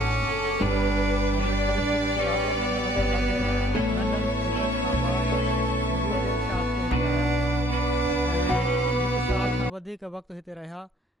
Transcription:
Already playing: A1 A3 C#4 D4 F#4 A4 D5 F#5 D6
0.22 F#1
0.59 G1 G3 D4 G4 B4 G5
1.38 G3 D4 G4 B4 D5
1.78 A1
2.16 G3 G4 B4
2.20 C#4 G4 B4
2.58 B3
2.95 G1 G4 B4 D5
3.36 G1
3.74 A1 A2 E3 A3 B3 C#4 E4 A4 C#5 E5 A5 C#6
4.52 B3 C#4 E4 A4
4.56 A3
4.93 B1
5.30 B3 C#4 A4 B4 C#5
5.35 E4 A4
6.11 A1 B3 A4 B4 C#5
6.51 A1
6.90 B1 B2 F#3 B3 D4 F#4 B4 F#5 D6
7.69 B3 D4 F#4 B4
8.09 C#2
8.46 B1 B3 C#4 F#4 B4 F#5
8.52 F#4 B4
8.91 B3
9.28 B1 F#4 B4 D5

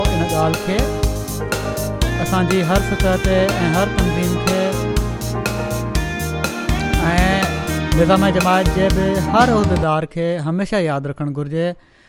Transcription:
Already playing: G#2 G#3 C4 D#4 G4 C5 D5 G5
0.04 G#1 G#2 G#3 D#4 G4 G#4 C5, kick, closed hi-hat
0.29 G#1, closed hi-hat
0.41 G#3 D#4 G4 C5
0.54 cross-stick, closed hi-hat
0.78 G#1 G#3 D#4 G4 C5, kick, closed hi-hat
1.03 G#1, kick, closed hi-hat
1.16 closed hi-hat
1.28 G#1, closed hi-hat
1.40 G#3 D#4 G4 A#4
1.52 G#1, cross-stick, closed hi-hat
1.64 G#3 D#4 G4 D5
1.77 G#1, closed hi-hat
2.01 A#1 A#2 G#3 A#3 D#4 F4 A#4, kick, closed hi-hat
2.26 A#1, closed hi-hat
2.38 G#3 D#4 F4 A#4
2.51 cross-stick, closed hi-hat
2.63 closed hi-hat
2.75 A#1 G#3 D#4 F4 G4 A#4, kick, closed hi-hat
3.00 A#1, kick, closed hi-hat
3.12 closed hi-hat
3.24 A#1, kick, closed hi-hat
3.37 G#3 D#4 F4 A#4
3.49 A#1 G4, cross-stick, closed hi-hat
3.61 G#3 D#4 F4 A#4
3.74 A#1, closed hi-hat
3.98 A#1 A#2 G#3 D#4 F4 G#4 A#4, kick, closed hi-hat
4.23 A#1, closed hi-hat
4.35 G#3 D#4 F4 G4
4.47 cross-stick, closed hi-hat
4.72 A#1 G#3 D#4 F4 C5, closed hi-hat
4.96 A#1, kick, closed hi-hat
5.21 A#1, closed hi-hat
5.33 G#3 D#4 F4 G4
5.46 A#1, cross-stick, closed hi-hat
5.58 G#3 D#4 F4 A#4
5.71 A#1, closed hi-hat
5.95 D#2 D#3 G3 D4 D#4 F4 G4 A#4 D5, kick, closed hi-hat
6.19 D#2, closed hi-hat
6.32 G3 D4 D#4 A#4
6.44 cross-stick, closed hi-hat
6.69 D#2 G3 D4 D#4 G4, kick, closed hi-hat
6.93 D#2, kick, closed hi-hat
7.14 F4
7.18 D#2, kick, closed hi-hat
7.30 G3 D4 D#4 F4 A#4
7.43 D#2, cross-stick, closed hi-hat
7.55 G3 D4 D#4 A#4
7.67 D#2 D#4, closed hi-hat
7.91 D#2 D#3 G3 D4 D#4 C5, kick, closed hi-hat
8.16 D#2, closed hi-hat
8.28 G3 D4 D#4 A#4
8.41 cross-stick, closed hi-hat
8.53 closed hi-hat
8.65 D#2 G3 D#4 A#4 D5, kick, closed hi-hat
8.90 D#2, kick, closed hi-hat
9.15 D#2, closed hi-hat
9.27 G3 D4 D#4 G4
9.40 D#2, snare
9.51 G3 D4 D#4 G4
9.64 D#2, mid tom
9.76 floor tom

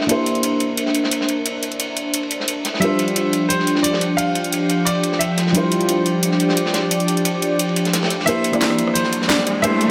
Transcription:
Already playing: D4 A#4 C5 E5
0.01 snare
0.07 A#3 D4 E4 G4, closed hi-hat, ride
0.11 C5
0.26 closed hi-hat, ride
0.35 closed hi-hat
0.43 closed hi-hat, ride
0.60 closed hi-hat, ride
0.77 closed hi-hat, ride
0.86 snare
0.95 closed hi-hat, ride
1.04 snare
1.11 closed hi-hat, ride
1.21 snare
1.29 closed hi-hat, ride
1.46 closed hi-hat, ride
1.63 closed hi-hat, ride
1.72 closed hi-hat
1.80 closed hi-hat, ride
1.96 closed hi-hat, ride
2.14 closed hi-hat, ride
2.23 ride
2.31 closed hi-hat, ride
2.40 snare
2.48 closed hi-hat, ride
2.65 snare, closed hi-hat, ride
2.74 snare
2.80 F3 G3 D4 F4 G4 C5 E5 G5, closed hi-hat, ride
2.84 C5
2.99 closed hi-hat, ride
3.08 closed hi-hat
3.16 closed hi-hat, ride
3.33 closed hi-hat, ride
3.49 C5, closed hi-hat, ride
3.59 snare
3.67 closed hi-hat, ride
3.75 snare
3.83 D5, closed hi-hat, ride
3.93 snare
4.01 closed hi-hat, ride
4.17 F5, closed hi-hat, ride
4.35 closed hi-hat, ride
4.44 closed hi-hat
4.52 closed hi-hat, ride
4.70 closed hi-hat, ride
4.85 D5, closed hi-hat, ride
4.95 ride
5.03 closed hi-hat, ride
5.12 snare
5.19 E5, closed hi-hat, ride
5.37 snare, closed hi-hat, ride
5.47 snare
5.53 G3 D4 E4 F4 D5, closed hi-hat, ride
5.57 C5
5.72 closed hi-hat, ride
5.81 closed hi-hat
5.89 closed hi-hat, ride
6.06 closed hi-hat, ride
6.23 closed hi-hat, ride
6.31 snare
6.40 closed hi-hat, ride
6.49 snare
6.57 closed hi-hat, ride
6.66 snare
6.74 snare, closed hi-hat, ride
6.91 closed hi-hat, ride
7.00 closed hi-hat
7.08 closed hi-hat, ride
7.17 closed hi-hat
7.25 closed hi-hat, ride
7.42 closed hi-hat, ride
7.59 closed hi-hat, ride
7.69 ride
7.76 closed hi-hat, ride
7.85 snare, closed hi-hat
7.93 snare, closed hi-hat, ride
8.03 snare, ride
8.06 snare, ride
8.10 snare, closed hi-hat, ride
8.20 snare
8.26 C2 A#3 D4 E4 G4 C5 D5 E5, closed hi-hat, ride, riser
8.44 closed hi-hat, ride
8.52 C2 A#3 D4 E4 G4 D5, cross-stick, closed hi-hat
8.61 snare, closed hi-hat, ride
8.70 cross-stick
8.79 C2, closed hi-hat, ride
8.87 cross-stick
8.94 C5, closed hi-hat, ride
9.04 snare
9.13 G1, closed hi-hat, ride
9.22 snare
9.28 D5, snare, closed hi-hat, ride
9.39 C2, snare
9.47 closed hi-hat, ride
9.62 C2 A#3 D4 E4 G4 C5 E5, closed hi-hat, ride
9.81 closed hi-hat, ride

